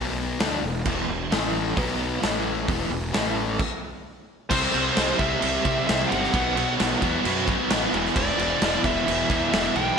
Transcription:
0.00 0.37 B1 loud
0.00 0.38 B2 loud
0.00 0.39 F#3 loud
0.00 0.39 B3 loud
0.40 0.62 D2 medium
0.40 0.62 D3 loud
0.40 0.62 A3 loud
0.40 0.62 D4 loud
0.40 snare loud
0.40 open hi-hat medium
0.63 0.84 E1 medium
0.63 0.81 E2 medium
0.63 0.81 B2 medium
0.85 1.07 E1 medium
0.85 1.08 E2 loud
0.85 1.08 B2 loud
0.85 1.08 E3 medium
0.85 kick loud
0.85 crash medium
1.09 1.30 E1 medium
1.09 1.27 E2 medium
1.09 1.27 B2 medium
1.32 1.74 A1 loud
1.32 1.76 A2 medium
1.32 1.76 E3 loud
1.32 1.77 A3 loud
1.32 snare loud
1.32 open hi-hat medium
1.76 2.19 B1 loud
1.76 2.21 B2 medium
1.76 2.22 F#3 medium
1.76 2.22 B3 loud
1.76 kick loud
1.76 open hi-hat medium
2.22 2.65 A1 medium
2.22 2.67 A2 medium
2.22 2.67 E3 loud
2.22 2.68 A3 loud
2.22 snare loud
2.22 open hi-hat medium
2.66 2.89 E1 medium
2.66 2.89 E2 medium
2.66 2.89 B2 loud
2.66 2.90 E3 loud
2.66 kick loud
2.66 open hi-hat medium
2.90 3.12 E1 medium
2.90 3.09 E2 medium
2.90 3.09 B2 medium
3.12 3.56 A1 medium
3.12 3.58 A2 medium
3.12 3.58 E3 loud
3.12 3.59 A3 loud
3.12 snare loud
3.12 open hi-hat medium
3.59 kick loud
3.59 crash loud
4.50 4.66 C2 medium
4.50 4.72 C3 medium
4.50 4.73 G3 medium
4.50 4.73 C4 loud
4.50 5.21 C5 medium
4.50 kick loud
4.50 crash loud
4.50 crash medium
4.73 4.89 C2 medium
4.73 4.94 C3 medium
4.73 4.95 G3 medium
4.73 4.95 C4 loud
4.73 crash medium
4.96 5.12 C2 medium
4.96 5.17 C3 loud
4.96 5.18 G3 medium
4.96 5.19 C4 loud
4.96 snare loud
4.96 crash medium
5.18 5.34 C2 loud
5.18 5.41 C3 medium
5.18 5.42 G3 loud
5.18 5.42 C4 medium
5.18 5.86 E5 medium
5.18 kick medium
5.18 crash medium
5.42 5.57 C2 loud
5.42 5.63 C3 medium
5.42 5.65 G3 loud
5.42 5.65 C4 loud
5.42 crash medium
5.64 5.87 C3 medium
5.64 5.80 C3 medium
5.64 5.88 G3 medium
5.64 5.88 C4 loud
5.64 kick medium
5.64 crash medium
5.87 6.04 C2 medium
5.87 6.10 C3 medium
5.87 6.11 G3 medium
5.87 6.12 C4 medium
5.87 6.11 E5 loud
5.87 snare loud
5.87 crash medium
6.07 6.73 F#5 loud
6.11 6.26 G1 loud
6.11 6.32 C3 medium
6.11 6.33 G3 medium
6.11 6.33 C4 medium
6.11 crash medium
6.24 snare soft
6.33 6.63 B1 loud
6.33 6.55 B2 loud
6.33 6.55 F#3 medium
6.33 6.57 B3 loud
6.33 kick loud
6.33 crash medium
6.56 6.77 B2 loud
6.56 6.78 F#3 loud
6.56 6.79 B3 medium
6.56 crash medium
6.78 6.94 B1 medium
6.78 7.01 B2 medium
6.78 7.02 F#3 medium
6.78 7.03 B3 medium
6.78 snare loud
6.78 crash medium
7.02 7.17 E2 loud
7.02 7.23 B2 medium
7.02 7.24 F#3 medium
7.02 7.25 B3 medium
7.02 kick medium
7.02 crash medium
7.24 7.55 F#2 loud
7.24 7.47 B2 loud
7.24 7.47 F#3 loud
7.24 7.49 B3 loud
7.24 crash medium
7.48 7.69 B2 medium
7.48 7.70 F#3 medium
7.48 7.71 B3 loud
7.48 kick medium
7.48 crash medium
7.70 7.85 A1 medium
7.70 7.92 B2 loud
7.70 7.92 F#3 loud
7.70 9.99 B3 medium
7.70 snare loud
7.70 crash medium
7.93 8.08 E1 loud
7.93 8.14 E2 loud
7.93 8.15 B2 loud
7.93 8.16 E3 loud
7.93 crash medium
8.06 snare soft
8.16 8.31 E1 loud
8.16 8.37 E2 medium
8.16 8.38 B2 loud
8.16 8.38 E3 loud
8.16 8.81 D5 medium
8.16 kick loud
8.16 crash medium
8.38 8.53 E1 medium
8.38 8.59 E2 medium
8.38 8.60 B2 loud
8.38 8.61 E3 medium
8.38 crash medium
8.61 8.76 E1 medium
8.61 8.83 E2 medium
8.61 8.83 B2 medium
8.61 8.84 E3 loud
8.61 snare loud
8.61 crash medium
8.84 8.99 E1 medium
8.84 9.05 E2 medium
8.84 9.06 B2 medium
8.84 9.06 E3 medium
8.84 9.51 E5 loud
8.84 kick medium
8.84 crash medium
9.07 9.22 E1 loud
9.07 9.28 E2 loud
9.07 9.28 B2 loud
9.07 9.28 E3 loud
9.07 crash medium
9.29 9.51 E2 medium
9.29 9.45 E2 medium
9.29 9.51 B2 medium
9.29 9.52 E3 loud
9.29 kick medium
9.29 crash medium
9.52 9.67 E1 loud
9.52 9.74 E2 medium
9.52 9.74 B2 loud
9.52 9.75 E3 loud
9.52 9.74 E5 loud
9.52 snare loud
9.52 crash medium
9.75 9.90 B1 loud
9.75 9.96 E2 medium
9.75 9.97 B2 medium
9.75 9.97 E3 loud
9.75 9.99 G5 loud
9.75 crash medium

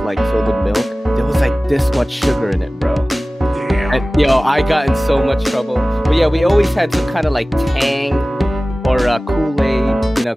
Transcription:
0.00 0.17 G3 medium
0.00 0.23 D4 medium
0.00 0.23 G4 medium
0.00 0.49 B4 medium
0.17 0.52 A1 loud
0.17 0.44 A3 medium
0.17 1.41 A3 medium
0.17 0.44 B3 medium
0.17 0.44 C#4 loud
0.46 0.62 A3 medium
0.46 0.62 B3 medium
0.46 0.62 C#4 medium
0.46 1.04 A4 medium
0.61 0.73 A1 medium
0.76 1.35 C#5 medium
0.76 cross-stick medium
0.76 snare loud
1.05 1.29 A1 loud
1.05 1.32 A3 medium
1.05 1.32 B3 medium
1.05 1.32 C#4 medium
1.05 1.41 A4 medium
1.34 1.70 B1 loud
1.34 3.70 B2 medium
1.34 1.50 D3 medium
1.34 1.50 B3 medium
1.34 1.50 C#4 loud
1.34 3.10 C#5 medium
1.34 kick loud
1.64 2.22 F#4 medium
1.78 2.03 B1 loud
1.78 1.94 D3 medium
1.78 1.94 B3 medium
1.78 1.95 C#4 medium
1.78 kick medium
1.94 2.52 D4 medium
1.94 snare medium
2.22 2.35 A1 loud
2.22 2.38 D3 medium
2.22 2.39 B3 medium
2.22 2.39 C#4 medium
2.22 2.81 F#4 medium
2.22 snare loud
2.52 3.76 D4 medium
2.52 kick medium
2.81 2.97 D3 medium
2.81 2.97 B3 medium
2.81 2.98 C#4 medium
2.81 3.39 F#4 medium
2.81 kick medium
2.96 kick medium
3.11 3.70 C#5 medium
3.11 snare loud
3.40 3.52 B1 medium
3.40 3.68 D3 medium
3.40 3.68 B3 medium
3.40 3.68 C#4 medium
3.40 3.76 F#4 medium
3.70 4.05 G1 loud
3.70 3.86 G3 medium
3.70 4.87 G3 medium
3.70 3.86 B3 medium
3.70 3.86 D4 loud
3.70 5.20 B4 medium
3.70 kick loud
3.99 4.57 G4 medium
4.14 4.38 G1 medium
4.14 4.30 G3 medium
4.14 4.30 B3 medium
4.14 4.30 D4 medium
4.14 kick loud
4.29 4.94 D4 medium
4.29 snare medium
4.58 4.70 G1 medium
4.58 4.74 G3 medium
4.58 4.74 B3 medium
4.58 4.74 D4 medium
4.58 4.94 G4 medium
4.87 5.23 A1 loud
4.87 5.15 A3 medium
4.87 6.11 A3 medium
4.87 5.15 B3 medium
4.87 5.15 C#4 loud
4.87 kick loud
5.17 5.33 A3 medium
5.17 5.33 B3 medium
5.17 5.33 C#4 medium
5.17 5.75 A4 medium
5.32 5.44 A1 medium
5.46 6.06 C#5 medium
5.46 snare loud
5.75 5.99 A1 loud
5.75 6.03 A3 medium
5.75 6.03 B3 medium
5.75 6.03 C#4 medium
5.75 6.11 A4 medium
6.05 6.41 B1 loud
6.05 8.41 B2 medium
6.05 6.21 D3 medium
6.05 6.21 B3 medium
6.05 6.21 C#4 loud
6.05 7.81 C#5 medium
6.05 kick loud
6.35 6.49 E4 medium
6.49 6.73 B1 loud
6.49 6.65 D3 medium
6.49 6.65 B3 medium
6.49 6.65 C#4 medium
6.49 6.92 F#4 medium
6.49 kick loud
6.64 7.23 D4 medium
6.64 snare medium
6.93 7.05 A1 loud
6.93 7.09 D3 medium
6.93 7.09 B3 medium
6.93 7.09 C#4 medium
6.93 7.52 F#4 medium
6.93 snare loud
7.23 8.46 D4 medium
7.23 kick loud
7.52 7.68 D3 medium
7.52 7.68 B3 medium
7.52 7.68 C#4 medium
7.52 7.67 E4 medium
7.52 kick medium
7.67 8.10 F#4 medium
7.67 kick medium
7.82 8.41 C#5 medium
7.82 snare loud
8.11 8.23 B1 medium
8.11 8.38 D3 medium
8.11 8.38 B3 medium
8.11 8.38 C#4 medium
8.11 8.46 F#4 medium
8.40 8.76 G1 loud
8.40 8.56 G3 medium
8.40 9.58 G3 medium
8.40 8.56 B3 medium
8.40 8.56 D4 loud
8.40 10.05 B4 medium
8.40 kick loud
8.70 9.28 G4 medium
8.84 9.08 G1 medium
8.84 9.00 G3 medium
8.84 9.00 B3 medium
8.84 9.01 D4 medium
8.84 kick loud
8.99 9.64 D4 medium
8.99 snare medium
9.29 9.41 G1 medium
9.29 9.44 G3 medium
9.29 9.45 B3 medium
9.29 9.45 D4 medium
9.29 9.64 G4 medium
9.58 9.94 A1 loud
9.58 9.85 A3 medium
9.58 10.24 A3 medium
9.58 9.85 B3 medium
9.58 9.86 C#4 loud
9.58 kick medium
9.87 10.03 A3 medium
9.87 10.03 B3 medium
9.87 10.03 C#4 medium
9.87 10.02 G4 medium
10.02 10.14 A1 medium
10.02 10.24 A4 soft
10.17 10.24 B4 medium
10.17 cross-stick medium
10.17 snare loud

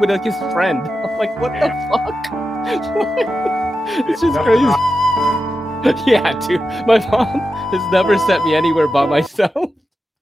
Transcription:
0.00 1.36 D2 medium
0.00 0.36 A3 soft
0.00 0.36 C#4 soft
0.00 0.36 A4 soft
0.00 0.90 F#5 medium
0.41 1.33 A3 soft
0.41 1.33 C#4 soft
0.41 1.33 A4 soft
0.89 1.37 E5 medium
1.36 2.29 D2 medium
1.36 2.11 F#5 medium
2.10 2.33 A5 medium
2.31 3.23 A3 soft
2.31 3.23 D4 soft
2.31 3.23 A4 soft
2.31 2.57 G5 medium
2.55 2.81 F#5 medium
2.80 3.28 E5 medium
3.27 4.17 A3 soft
3.27 4.17 D4 soft
3.27 4.17 A4 medium
3.27 3.75 F#5 medium
3.74 4.18 A5 medium
4.19 5.13 F#1 medium
4.19 5.37 B5 loud
5.16 6.09 A3 soft
5.16 6.09 D4 medium
5.16 6.09 A4 soft
5.63 6.62 A5 medium
6.14 7.04 A3 soft
6.14 7.04 D4 soft
6.14 7.04 A4 soft
6.61 7.08 F#5 medium
7.07 8.00 G1 medium
7.07 7.54 G5 loud
7.53 9.26 B5 loud
8.03 8.95 B3 soft
8.03 8.95 E4 soft
8.03 8.95 E5 medium
9.00 9.26 B3 soft
9.00 9.26 E4 soft
9.00 9.26 E5 soft

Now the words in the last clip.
with like his friend. I'm like, what Yeah. the fuck? it's just crazy. not. yeah, dude. My mom has never sent me anywhere by myself.